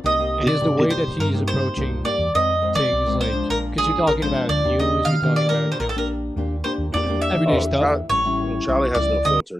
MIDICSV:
0, 0, Header, 1, 4, 480
1, 0, Start_track
1, 0, Tempo, 575264
1, 36, Time_signature, 4, 2, 24, 8
1, 7847, End_track
2, 0, Start_track
2, 0, Title_t, "Mandolin"
2, 0, Program_c, 0, 25
2, 48, Note_on_c, 0, 75, 86
2, 377, Note_off_c, 0, 75, 0
2, 393, Note_on_c, 0, 74, 82
2, 751, Note_off_c, 0, 74, 0
2, 755, Note_on_c, 0, 72, 81
2, 1000, Note_off_c, 0, 72, 0
2, 1004, Note_on_c, 0, 70, 84
2, 1068, Note_off_c, 0, 70, 0
2, 1232, Note_on_c, 0, 72, 90
2, 1681, Note_off_c, 0, 72, 0
2, 1710, Note_on_c, 0, 74, 88
2, 1936, Note_off_c, 0, 74, 0
2, 1961, Note_on_c, 0, 75, 93
2, 2294, Note_off_c, 0, 75, 0
2, 2297, Note_on_c, 0, 74, 95
2, 2641, Note_off_c, 0, 74, 0
2, 2676, Note_on_c, 0, 72, 86
2, 2899, Note_off_c, 0, 72, 0
2, 2923, Note_on_c, 0, 70, 94
2, 2986, Note_off_c, 0, 70, 0
2, 3155, Note_on_c, 0, 68, 89
2, 3378, Note_off_c, 0, 68, 0
2, 3398, Note_on_c, 0, 70, 83
2, 3439, Note_off_c, 0, 70, 0
2, 3523, Note_on_c, 0, 72, 78
2, 3743, Note_off_c, 0, 72, 0
2, 3747, Note_on_c, 0, 74, 89
2, 3974, Note_off_c, 0, 74, 0
2, 4001, Note_on_c, 0, 75, 77
2, 4214, Note_on_c, 0, 77, 96
2, 4245, Note_off_c, 0, 75, 0
2, 4472, Note_off_c, 0, 77, 0
2, 4474, Note_on_c, 0, 74, 89
2, 4577, Note_off_c, 0, 74, 0
2, 4581, Note_on_c, 0, 70, 81
2, 4752, Note_off_c, 0, 70, 0
2, 4769, Note_on_c, 0, 72, 75
2, 4836, Note_off_c, 0, 72, 0
2, 4839, Note_on_c, 0, 70, 69
2, 4914, Note_off_c, 0, 70, 0
2, 4917, Note_on_c, 0, 69, 76
2, 4985, Note_off_c, 0, 69, 0
2, 4989, Note_on_c, 0, 70, 64
2, 5069, Note_off_c, 0, 70, 0
2, 5541, Note_on_c, 0, 72, 81
2, 5607, Note_off_c, 0, 72, 0
2, 5788, Note_on_c, 0, 74, 89
2, 6014, Note_off_c, 0, 74, 0
2, 6020, Note_on_c, 0, 76, 84
2, 6713, Note_off_c, 0, 76, 0
2, 6754, Note_on_c, 0, 73, 94
2, 7440, Note_off_c, 0, 73, 0
2, 7464, Note_on_c, 0, 74, 86
2, 7691, Note_off_c, 0, 74, 0
2, 7718, Note_on_c, 0, 75, 97
2, 7847, Note_off_c, 0, 75, 0
2, 7847, End_track
3, 0, Start_track
3, 0, Title_t, "Nylon-string guitar"
3, 0, Program_c, 1, 24
3, 30, Note_on_c, 1, 48, 57
3, 35, Note_on_c, 1, 58, 50
3, 35, Note_on_c, 1, 63, 51
3, 40, Note_on_c, 1, 67, 60
3, 116, Note_off_c, 1, 58, 0
3, 117, Note_off_c, 1, 63, 0
3, 119, Note_off_c, 1, 67, 0
3, 156, Note_on_c, 1, 58, 56
3, 160, Note_on_c, 1, 63, 56
3, 165, Note_on_c, 1, 67, 61
3, 478, Note_off_c, 1, 58, 0
3, 479, Note_off_c, 1, 63, 0
3, 482, Note_off_c, 1, 67, 0
3, 490, Note_off_c, 1, 48, 0
3, 504, Note_on_c, 1, 58, 55
3, 507, Note_on_c, 1, 43, 55
3, 511, Note_on_c, 1, 63, 51
3, 513, Note_on_c, 1, 67, 56
3, 651, Note_off_c, 1, 58, 0
3, 654, Note_off_c, 1, 63, 0
3, 656, Note_off_c, 1, 67, 0
3, 739, Note_on_c, 1, 58, 47
3, 744, Note_on_c, 1, 63, 56
3, 747, Note_on_c, 1, 67, 63
3, 968, Note_off_c, 1, 43, 0
3, 973, Note_off_c, 1, 58, 0
3, 974, Note_off_c, 1, 63, 0
3, 977, Note_off_c, 1, 67, 0
3, 995, Note_on_c, 1, 48, 52
3, 1118, Note_on_c, 1, 58, 58
3, 1121, Note_on_c, 1, 63, 58
3, 1125, Note_on_c, 1, 67, 64
3, 1438, Note_off_c, 1, 58, 0
3, 1440, Note_off_c, 1, 63, 0
3, 1442, Note_off_c, 1, 67, 0
3, 1452, Note_off_c, 1, 48, 0
3, 1474, Note_on_c, 1, 43, 47
3, 1476, Note_on_c, 1, 58, 51
3, 1480, Note_on_c, 1, 63, 51
3, 1480, Note_on_c, 1, 67, 55
3, 1677, Note_off_c, 1, 58, 0
3, 1678, Note_off_c, 1, 63, 0
3, 1680, Note_off_c, 1, 67, 0
3, 1704, Note_on_c, 1, 58, 48
3, 1708, Note_on_c, 1, 63, 48
3, 1711, Note_on_c, 1, 67, 54
3, 1864, Note_off_c, 1, 58, 0
3, 1867, Note_off_c, 1, 63, 0
3, 1868, Note_off_c, 1, 67, 0
3, 1932, Note_off_c, 1, 43, 0
3, 1954, Note_on_c, 1, 41, 51
3, 1957, Note_on_c, 1, 51, 54
3, 1958, Note_on_c, 1, 56, 53
3, 1962, Note_on_c, 1, 60, 59
3, 2096, Note_off_c, 1, 51, 0
3, 2098, Note_off_c, 1, 56, 0
3, 2100, Note_off_c, 1, 60, 0
3, 2183, Note_on_c, 1, 51, 51
3, 2188, Note_on_c, 1, 56, 49
3, 2189, Note_on_c, 1, 60, 56
3, 2411, Note_off_c, 1, 41, 0
3, 2415, Note_off_c, 1, 51, 0
3, 2416, Note_off_c, 1, 56, 0
3, 2417, Note_off_c, 1, 60, 0
3, 2432, Note_on_c, 1, 48, 53
3, 2555, Note_on_c, 1, 51, 63
3, 2560, Note_on_c, 1, 56, 59
3, 2566, Note_on_c, 1, 60, 59
3, 2757, Note_off_c, 1, 51, 0
3, 2760, Note_off_c, 1, 56, 0
3, 2761, Note_off_c, 1, 60, 0
3, 2773, Note_on_c, 1, 53, 65
3, 2778, Note_on_c, 1, 56, 69
3, 2781, Note_on_c, 1, 62, 68
3, 2890, Note_off_c, 1, 48, 0
3, 2913, Note_on_c, 1, 46, 51
3, 3106, Note_off_c, 1, 53, 0
3, 3109, Note_off_c, 1, 56, 0
3, 3109, Note_off_c, 1, 62, 0
3, 3144, Note_on_c, 1, 53, 53
3, 3148, Note_on_c, 1, 56, 55
3, 3152, Note_on_c, 1, 62, 55
3, 3370, Note_off_c, 1, 46, 0
3, 3393, Note_on_c, 1, 41, 49
3, 3472, Note_off_c, 1, 53, 0
3, 3474, Note_off_c, 1, 56, 0
3, 3475, Note_off_c, 1, 62, 0
3, 3518, Note_on_c, 1, 53, 63
3, 3521, Note_on_c, 1, 56, 57
3, 3528, Note_on_c, 1, 62, 62
3, 3838, Note_off_c, 1, 53, 0
3, 3841, Note_off_c, 1, 56, 0
3, 3842, Note_off_c, 1, 62, 0
3, 3850, Note_off_c, 1, 41, 0
3, 3873, Note_on_c, 1, 51, 57
3, 3873, Note_on_c, 1, 58, 54
3, 3878, Note_on_c, 1, 62, 51
3, 3882, Note_on_c, 1, 67, 60
3, 3955, Note_off_c, 1, 58, 0
3, 3959, Note_off_c, 1, 62, 0
3, 3960, Note_off_c, 1, 67, 0
3, 3998, Note_on_c, 1, 58, 60
3, 4002, Note_on_c, 1, 62, 54
3, 4008, Note_on_c, 1, 67, 64
3, 4318, Note_off_c, 1, 58, 0
3, 4320, Note_off_c, 1, 62, 0
3, 4323, Note_off_c, 1, 67, 0
3, 4330, Note_off_c, 1, 51, 0
3, 4356, Note_on_c, 1, 46, 59
3, 4358, Note_on_c, 1, 58, 55
3, 4360, Note_on_c, 1, 62, 64
3, 4365, Note_on_c, 1, 67, 63
3, 4558, Note_off_c, 1, 58, 0
3, 4559, Note_off_c, 1, 62, 0
3, 4561, Note_off_c, 1, 67, 0
3, 4588, Note_on_c, 1, 58, 45
3, 4592, Note_on_c, 1, 62, 51
3, 4596, Note_on_c, 1, 67, 58
3, 4812, Note_off_c, 1, 46, 0
3, 4817, Note_off_c, 1, 58, 0
3, 4818, Note_off_c, 1, 62, 0
3, 4821, Note_off_c, 1, 67, 0
3, 4839, Note_on_c, 1, 51, 58
3, 4970, Note_on_c, 1, 58, 54
3, 4975, Note_on_c, 1, 62, 56
3, 4976, Note_on_c, 1, 67, 63
3, 5284, Note_off_c, 1, 58, 0
3, 5285, Note_off_c, 1, 62, 0
3, 5287, Note_off_c, 1, 67, 0
3, 5292, Note_off_c, 1, 51, 0
3, 5313, Note_on_c, 1, 46, 52
3, 5314, Note_on_c, 1, 58, 47
3, 5318, Note_on_c, 1, 62, 48
3, 5321, Note_on_c, 1, 67, 53
3, 5454, Note_off_c, 1, 58, 0
3, 5457, Note_off_c, 1, 62, 0
3, 5459, Note_off_c, 1, 67, 0
3, 5547, Note_on_c, 1, 58, 58
3, 5551, Note_on_c, 1, 62, 51
3, 5552, Note_on_c, 1, 67, 55
3, 5705, Note_off_c, 1, 58, 0
3, 5706, Note_off_c, 1, 62, 0
3, 5708, Note_off_c, 1, 67, 0
3, 5770, Note_off_c, 1, 46, 0
3, 5793, Note_on_c, 1, 58, 55
3, 5794, Note_on_c, 1, 52, 53
3, 5797, Note_on_c, 1, 62, 53
3, 5802, Note_on_c, 1, 67, 59
3, 5865, Note_off_c, 1, 58, 0
3, 5868, Note_off_c, 1, 62, 0
3, 5869, Note_off_c, 1, 67, 0
3, 5915, Note_on_c, 1, 58, 58
3, 5919, Note_on_c, 1, 62, 59
3, 5925, Note_on_c, 1, 67, 59
3, 6236, Note_off_c, 1, 58, 0
3, 6238, Note_off_c, 1, 62, 0
3, 6241, Note_off_c, 1, 67, 0
3, 6250, Note_off_c, 1, 52, 0
3, 6269, Note_on_c, 1, 52, 53
3, 6272, Note_on_c, 1, 58, 57
3, 6277, Note_on_c, 1, 67, 57
3, 6278, Note_on_c, 1, 62, 52
3, 6414, Note_off_c, 1, 58, 0
3, 6415, Note_off_c, 1, 62, 0
3, 6416, Note_off_c, 1, 67, 0
3, 6501, Note_on_c, 1, 58, 52
3, 6508, Note_on_c, 1, 62, 51
3, 6508, Note_on_c, 1, 67, 50
3, 6662, Note_off_c, 1, 58, 0
3, 6664, Note_off_c, 1, 62, 0
3, 6665, Note_off_c, 1, 67, 0
3, 6727, Note_off_c, 1, 52, 0
3, 6754, Note_on_c, 1, 45, 51
3, 6755, Note_on_c, 1, 55, 53
3, 6759, Note_on_c, 1, 61, 50
3, 6760, Note_on_c, 1, 64, 62
3, 6826, Note_off_c, 1, 55, 0
3, 6827, Note_off_c, 1, 61, 0
3, 6829, Note_off_c, 1, 64, 0
3, 6882, Note_on_c, 1, 55, 54
3, 6885, Note_on_c, 1, 61, 59
3, 6887, Note_on_c, 1, 64, 63
3, 7199, Note_off_c, 1, 55, 0
3, 7200, Note_off_c, 1, 61, 0
3, 7201, Note_off_c, 1, 64, 0
3, 7210, Note_off_c, 1, 45, 0
3, 7242, Note_on_c, 1, 52, 47
3, 7242, Note_on_c, 1, 55, 49
3, 7245, Note_on_c, 1, 61, 45
3, 7248, Note_on_c, 1, 64, 55
3, 7378, Note_off_c, 1, 55, 0
3, 7380, Note_off_c, 1, 64, 0
3, 7381, Note_off_c, 1, 61, 0
3, 7467, Note_on_c, 1, 55, 55
3, 7472, Note_on_c, 1, 61, 51
3, 7475, Note_on_c, 1, 64, 55
3, 7624, Note_off_c, 1, 55, 0
3, 7626, Note_off_c, 1, 61, 0
3, 7628, Note_off_c, 1, 64, 0
3, 7693, Note_off_c, 1, 52, 0
3, 7713, Note_on_c, 1, 60, 51
3, 7714, Note_on_c, 1, 50, 55
3, 7717, Note_on_c, 1, 65, 50
3, 7721, Note_on_c, 1, 69, 55
3, 7793, Note_off_c, 1, 60, 0
3, 7796, Note_off_c, 1, 65, 0
3, 7798, Note_off_c, 1, 69, 0
3, 7847, Note_off_c, 1, 50, 0
3, 7847, End_track
4, 0, Start_track
4, 0, Title_t, "Fingered electric bass"
4, 0, Program_c, 2, 33
4, 33, Note_on_c, 2, 36, 78
4, 340, Note_off_c, 2, 36, 0
4, 381, Note_on_c, 2, 48, 70
4, 489, Note_off_c, 2, 48, 0
4, 515, Note_on_c, 2, 48, 86
4, 923, Note_off_c, 2, 48, 0
4, 989, Note_on_c, 2, 43, 79
4, 1400, Note_off_c, 2, 43, 0
4, 1474, Note_on_c, 2, 36, 91
4, 1679, Note_off_c, 2, 36, 0
4, 1820, Note_on_c, 2, 40, 72
4, 1929, Note_off_c, 2, 40, 0
4, 1959, Note_on_c, 2, 41, 85
4, 2264, Note_off_c, 2, 41, 0
4, 2301, Note_on_c, 2, 53, 76
4, 2409, Note_off_c, 2, 53, 0
4, 2437, Note_on_c, 2, 36, 82
4, 2844, Note_off_c, 2, 36, 0
4, 2916, Note_on_c, 2, 34, 83
4, 3324, Note_off_c, 2, 34, 0
4, 3398, Note_on_c, 2, 34, 94
4, 3601, Note_off_c, 2, 34, 0
4, 3742, Note_on_c, 2, 38, 80
4, 3849, Note_off_c, 2, 38, 0
4, 3876, Note_on_c, 2, 39, 87
4, 4182, Note_off_c, 2, 39, 0
4, 4222, Note_on_c, 2, 51, 83
4, 4330, Note_off_c, 2, 51, 0
4, 4357, Note_on_c, 2, 51, 84
4, 4764, Note_off_c, 2, 51, 0
4, 4836, Note_on_c, 2, 34, 86
4, 5243, Note_off_c, 2, 34, 0
4, 5307, Note_on_c, 2, 39, 96
4, 5514, Note_off_c, 2, 39, 0
4, 5656, Note_on_c, 2, 39, 73
4, 5766, Note_off_c, 2, 39, 0
4, 5789, Note_on_c, 2, 40, 88
4, 6097, Note_off_c, 2, 40, 0
4, 6135, Note_on_c, 2, 52, 78
4, 6245, Note_off_c, 2, 52, 0
4, 6275, Note_on_c, 2, 40, 81
4, 6682, Note_off_c, 2, 40, 0
4, 6752, Note_on_c, 2, 33, 79
4, 7160, Note_off_c, 2, 33, 0
4, 7239, Note_on_c, 2, 35, 75
4, 7452, Note_off_c, 2, 35, 0
4, 7469, Note_on_c, 2, 37, 73
4, 7686, Note_off_c, 2, 37, 0
4, 7716, Note_on_c, 2, 38, 83
4, 7847, Note_off_c, 2, 38, 0
4, 7847, End_track
0, 0, End_of_file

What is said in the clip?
And Did- is the did- way that he's approaching things like because you're talking about news, you're talking about you know everyday Oh, stuff. Char- you know, Charlie has no filter.